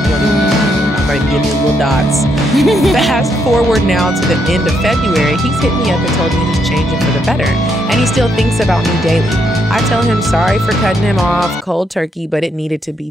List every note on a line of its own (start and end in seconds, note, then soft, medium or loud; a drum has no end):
0.00 1.88 D3 medium
0.00 1.89 F#3 medium
0.00 0.27 A3 medium
0.00 1.90 A3 medium
0.00 0.28 D4 medium
0.00 1.91 E4 medium
0.00 1.39 F#5 medium
0.00 tambourine soft
0.04 0.21 D2 loud
0.04 0.49 D3 medium
0.04 1.19 E3 medium
0.04 0.29 A3 loud
0.04 0.26 D4 loud
0.04 kick loud
0.04 open hi-hat medium
0.14 tambourine soft
0.25 0.44 D2 loud
0.25 1.42 A3 medium
0.25 0.51 D4 medium
0.25 tambourine medium
0.30 0.50 A3 medium
0.41 snare soft
0.48 0.68 D2 medium
0.48 0.95 D3 medium
0.48 0.74 A3 medium
0.48 0.96 D4 medium
0.48 snare loud
0.48 open hi-hat medium
0.48 tambourine loud
0.52 0.71 D4 medium
0.72 0.91 D2 medium
0.72 0.96 A3 medium
0.72 0.97 D4 medium
0.72 1.90 F#4 medium
0.72 tambourine medium
0.84 tambourine soft
0.96 1.14 D2 medium
0.96 1.41 D3 medium
0.96 1.21 A3 loud
0.96 1.89 D4 medium
0.96 1.18 D4 loud
0.96 kick loud
0.96 open hi-hat medium
1.08 tambourine medium
1.19 1.37 D2 medium
1.19 1.66 E3 medium
1.19 1.42 A3 medium
1.19 1.43 D4 medium
1.19 kick medium
1.19 tambourine soft
1.42 1.60 D2 medium
1.42 1.87 D3 medium
1.42 1.89 A3 medium
1.42 1.67 A3 medium
1.42 1.64 D4 medium
1.42 open hi-hat medium
1.42 tambourine medium
1.55 tambourine soft
1.65 1.84 D2 medium
1.65 1.89 E3 medium
1.65 1.89 A3 medium
1.65 1.88 D4 medium
1.65 tambourine medium
1.89 2.05 D2 medium
1.89 2.34 D3 medium
1.89 2.57 D3 medium
1.89 2.59 E3 medium
1.89 2.58 F#3 medium
1.89 2.36 A3 medium
1.89 2.58 A3 medium
1.89 2.37 D4 loud
1.89 2.57 E4 loud
1.89 kick loud
1.89 open hi-hat medium
2.14 2.28 D2 medium
2.14 3.29 F#4 medium
2.26 kick medium
2.35 2.51 D2 medium
2.35 3.27 D3 medium
2.35 3.06 A3 medium
2.35 3.05 D4 medium
2.35 3.04 D4 medium
2.35 snare loud
2.35 open hi-hat medium
2.58 2.74 D2 medium
2.58 3.74 D3 medium
2.58 3.28 E3 medium
2.58 3.74 F#3 medium
2.58 3.74 A3 medium
2.58 3.73 E4 medium
2.83 2.97 D2 medium
2.83 3.75 A3 medium
2.83 kick loud
2.83 snare medium
2.83 open hi-hat medium
2.96 snare medium
3.05 3.20 D2 medium
3.05 3.29 A3 medium
3.05 3.30 D4 medium
3.05 3.51 D4 medium
3.19 high tom medium
3.28 3.44 D2 medium
3.28 3.73 D3 medium
3.28 3.75 E3 medium
3.28 3.52 A3 medium
3.28 3.50 D4 medium
3.28 open hi-hat medium
3.28 mid tom medium
3.51 3.66 D2 medium
3.51 3.74 A3 soft
3.51 3.73 D4 medium
3.51 3.75 D4 medium
3.51 floor tom medium
3.64 floor tom medium
3.74 4.08 E1 medium
3.74 4.21 E2 medium
3.74 3.99 B2 medium
3.74 4.47 E3 medium
3.74 4.90 E3 medium
3.74 3.97 E3 medium
3.74 4.47 G3 medium
3.74 4.46 D4 medium
3.74 4.45 E4 medium
3.74 4.44 B4 medium
3.74 kick loud
3.74 closed hi-hat medium
3.98 4.22 B2 medium
3.98 4.24 E3 medium
3.98 5.36 G4 medium
3.98 4.70 F#5 medium
3.98 closed hi-hat medium
4.21 4.37 E1 medium
4.21 5.13 E2 medium
4.21 4.47 B2 medium
4.21 4.45 E3 medium
4.21 4.66 D4 medium
4.21 snare loud
4.21 closed hi-hat medium
4.45 4.62 E1 medium
4.45 4.93 B2 medium
4.45 4.91 E3 medium
4.45 5.60 E3 medium
4.45 5.60 G3 medium
4.45 5.61 B3 medium
4.45 5.60 D4 medium
4.45 5.62 E4 medium
4.45 5.59 B4 medium
4.45 kick medium
4.45 closed hi-hat medium
4.67 4.85 E1 medium
4.67 5.14 D4 medium
4.67 5.13 E5 medium
4.67 kick loud
4.67 closed hi-hat medium
4.91 5.08 E1 medium
4.91 5.14 B2 medium
4.91 5.59 E3 medium
4.91 5.16 E3 medium
4.91 kick medium
4.91 closed hi-hat medium
5.14 5.31 B1 medium
5.14 5.58 E2 medium
5.14 5.60 B2 medium
5.14 5.62 E3 medium
5.14 6.05 D4 medium
5.14 5.60 E5 medium
5.14 snare loud
5.14 closed hi-hat medium
5.37 5.54 E1 medium
5.37 5.83 G4 medium
5.37 closed hi-hat medium
5.59 5.77 E1 medium
5.59 6.04 E2 medium
5.59 5.84 B2 medium
5.59 6.76 E3 medium
5.59 6.31 E3 medium
5.59 5.82 E3 loud
5.59 6.31 G3 medium
5.59 6.29 D4 medium
5.59 6.29 E4 medium
5.59 6.27 B4 medium
5.59 5.84 D5 medium
5.59 kick medium
5.59 closed hi-hat medium
5.82 6.00 E1 medium
5.82 6.06 B2 medium
5.82 6.08 E3 medium
5.82 7.23 G4 medium
5.82 7.19 B4 medium
5.82 closed hi-hat medium
6.05 6.24 E1 medium
6.05 6.52 E2 medium
6.05 6.30 B2 medium
6.05 6.27 E3 medium
6.05 6.52 D4 medium
6.05 snare loud
6.05 closed hi-hat medium
6.28 6.47 E1 medium
6.28 6.76 B2 medium
6.28 6.74 E3 medium
6.28 7.43 E3 medium
6.28 7.44 G3 medium
6.28 7.46 B3 medium
6.28 7.44 D4 medium
6.28 7.45 E4 medium
6.28 7.44 B4 medium
6.28 kick medium
6.28 closed hi-hat medium
6.53 6.70 E1 loud
6.53 6.99 D4 medium
6.53 kick loud
6.53 closed hi-hat medium
6.74 6.93 E1 medium
6.74 6.97 B2 medium
6.74 7.00 E3 medium
6.74 7.46 E3 medium
6.74 kick medium
6.74 closed hi-hat medium
6.97 7.16 B1 medium
6.97 7.43 E2 medium
6.97 7.43 B2 medium
6.97 7.45 E3 medium
6.97 7.46 D4 medium
6.97 closed hi-hat medium
7.02 snare loud
7.23 7.47 E1 medium
7.23 7.69 G4 medium
7.23 closed hi-hat medium
7.43 7.78 A1 medium
7.43 8.15 A2 medium
7.43 7.90 A2 medium
7.43 8.14 E3 medium
7.43 7.69 E3 loud
7.43 8.60 E3 medium
7.43 8.14 G3 medium
7.43 8.13 C#4 medium
7.43 8.11 G4 medium
7.43 7.66 C#5 medium
7.43 kick loud
7.43 closed hi-hat medium
7.47 7.66 A3 medium
7.66 7.92 E3 medium
7.66 7.93 A3 medium
7.66 8.85 G4 medium
7.66 7.89 D5 medium
7.66 closed hi-hat medium
7.89 8.08 A1 medium
7.89 8.83 A2 medium
7.89 8.16 E3 medium
7.89 8.37 C#4 medium
7.89 8.15 E5 medium
7.89 snare loud
7.89 closed hi-hat loud
7.93 8.13 A3 medium
8.11 9.28 A2 medium
8.11 9.29 E3 medium
8.11 9.29 G3 medium
8.11 8.60 A3 medium
8.11 9.58 A3 medium
8.11 9.31 C#4 medium
8.11 9.28 G4 medium
8.11 8.37 G5 medium
8.15 8.32 A1 medium
8.15 8.62 E3 medium
8.15 kick medium
8.15 closed hi-hat medium
8.34 8.83 C#4 medium
8.34 8.80 A5 loud
8.39 8.55 A1 medium
8.39 kick loud
8.39 closed hi-hat medium
8.60 8.78 A1 medium
8.60 9.30 E3 medium
8.60 8.84 E3 medium
8.60 8.86 A3 medium
8.60 kick medium
8.60 closed hi-hat medium
8.81 9.01 E2 medium
8.81 9.28 A2 medium
8.81 9.78 C#4 medium
8.81 9.31 A5 medium
8.81 closed hi-hat loud
8.85 9.29 E3 medium
8.85 9.31 A3 medium
8.85 snare loud
9.08 9.24 A1 medium
9.08 9.54 G4 medium
9.08 snare soft
9.08 closed hi-hat medium
9.28 9.76 A2 medium
9.28 9.99 A2 medium
9.28 9.99 E3 medium
9.28 9.55 E3 medium
9.28 10.46 E3 medium
9.28 9.99 G3 medium
9.28 10.00 C#4 medium
9.28 9.74 F#5 medium
9.32 9.48 A1 medium
9.32 9.53 A3 loud
9.32 9.98 G4 loud
9.32 kick medium
9.32 closed hi-hat medium
9.45 snare soft
9.53 9.71 A1 medium
9.53 9.77 E3 medium
9.53 9.79 A3 medium
9.53 10.71 G4 medium
9.53 closed hi-hat medium
9.74 9.94 A1 medium
9.74 10.24 A2 medium
9.74 10.88 E5 medium
9.78 10.01 E3 medium
9.78 10.00 A3 medium
9.78 10.24 C#4 medium
9.78 snare loud
9.78 closed hi-hat medium
9.99 10.17 A1 medium
9.99 11.17 A2 medium
9.99 11.14 E3 medium
9.99 10.48 E3 medium
9.99 11.16 G3 medium
9.99 10.46 A3 medium
9.99 11.17 A3 medium
9.99 11.18 C#4 medium
9.99 11.15 G4 medium
9.99 closed hi-hat medium
10.24 10.41 A1 medium
10.24 10.70 C#4 medium
10.24 kick loud
10.24 closed hi-hat medium
10.47 10.64 A1 medium
10.47 11.17 E3 medium
10.47 10.69 E3 medium
10.47 10.71 A3 medium
10.47 kick medium
10.47 closed hi-hat medium
10.69 10.87 E1 medium
10.69 11.15 A2 medium
10.69 11.16 E3 medium
10.69 11.17 A3 medium
10.69 11.61 C#4 medium
10.69 snare loud
10.69 closed hi-hat medium
10.93 11.19 A1 medium
10.93 11.17 G4 medium
10.93 snare soft
10.93 closed hi-hat medium
11.15 11.61 D3 medium
11.15 11.61 A3 medium
11.15 11.42 A3 medium
11.15 11.39 D4 loud
11.15 11.61 F#4 medium
11.15 kick loud
11.15 closed hi-hat medium
11.19 11.50 D2 medium
11.39 11.61 A3 medium
11.39 11.61 D4 medium
11.39 11.61 F#4 medium
11.39 11.61 F#5 loud
11.39 closed hi-hat medium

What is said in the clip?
You don't even, mm-hmm. I'm not even giving you the little dots. Fast forward now to the end of February, he's hit me up and told me he's changing for the better. And he still thinks about me daily. I tell him sorry for cutting him off cold turkey, but it needed to be